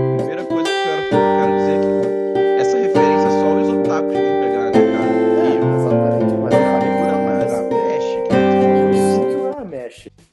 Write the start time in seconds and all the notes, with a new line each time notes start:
Already playing: C3 E4 G4 C5
0.19 muted steel-string acoustic guitar stroke
0.50 E4
0.65 G4
1.11 G2 D4 G4 A#4
1.43 D4
2.03 muted steel-string acoustic guitar stroke
2.35 G4
2.94 G2 D4 G4 A#4
3.25 D4
3.84 muted steel-string acoustic guitar stroke
4.15 G4
4.73 A2 C4 F4 A4
5.02 C4
5.61 C3
5.90 A#2
6.20 A2
6.51 G2 C4 A#4 D5
6.81 C4
7.41 muted steel-string acoustic guitar stroke
7.71 A#4
8.30 G2 G3 C4 G4 C5
8.61 C4
8.93 C5
9.22 muted steel-string acoustic guitar stroke
9.52 G4